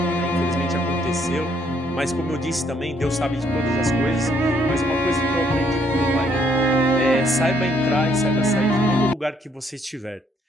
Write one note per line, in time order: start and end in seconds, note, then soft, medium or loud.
0.00 0.30 F2 soft
0.00 0.21 F3 soft
0.00 2.51 F3 medium
0.00 0.53 C#4 soft
0.00 2.52 F4 soft
0.06 0.44 F4 soft
0.31 1.20 F2 soft
0.53 0.90 C#4 soft
0.76 1.13 F3 soft
1.00 1.22 F4 soft
1.23 2.09 F2 soft
1.45 1.80 C4 soft
1.68 2.02 C3 soft
1.89 2.24 F4 soft
2.10 2.97 F2 soft
2.32 2.69 C4 soft
2.56 2.91 C3 soft
2.79 3.00 F4 soft
2.99 3.84 A#1 soft
2.99 3.39 C#4 soft
3.23 3.56 C#4 soft
3.41 3.78 F2 soft
3.41 4.28 A#3 medium
3.41 3.88 D#4 soft
3.65 3.99 F4 soft
3.85 4.67 A#1 soft
3.85 4.70 C#4 soft
4.07 4.40 C#4 soft
4.26 4.61 F2 soft
4.26 4.70 D#4 medium
4.49 4.82 F4 soft
4.68 5.48 A#1 soft
4.68 5.90 C#4 medium
4.68 5.53 F4 medium
4.90 5.23 C#4 soft
5.09 5.43 F2 soft
5.30 5.63 F4 soft
5.50 6.30 A#1 soft
5.50 6.31 A#4 medium
5.71 6.04 C#4 soft
5.91 6.25 F2 soft
5.91 6.31 C#4 medium
6.13 6.33 F4 soft
6.32 7.15 C2 soft
6.32 7.15 C4 medium
6.32 6.74 G#4 soft
6.54 6.86 D#4 soft
6.72 7.06 C3 soft
6.72 7.16 F4 soft
6.96 7.26 D#4 soft
7.13 7.92 C2 soft
7.13 7.85 A#3 medium
7.13 8.71 D#4 soft
7.36 7.66 C3 soft
7.56 7.86 D#4 soft
7.75 8.06 C3 soft
7.86 7.93 A#3 soft
7.92 8.71 C2 soft
7.92 9.13 G#3 medium
8.14 8.44 D#4 soft
8.34 8.64 C3 soft
8.53 8.83 D#4 soft
8.70 9.13 C2 medium
8.70 9.13 F4 medium
8.92 9.13 C3 soft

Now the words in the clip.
Né, infelizmente aconteceu, mas como eu disse também, Deus sabe de todas as coisas. Mas uma coisa que eu aprendi com meu pai, é, saiba entrar e saiba sair de todo lugar que você estiver.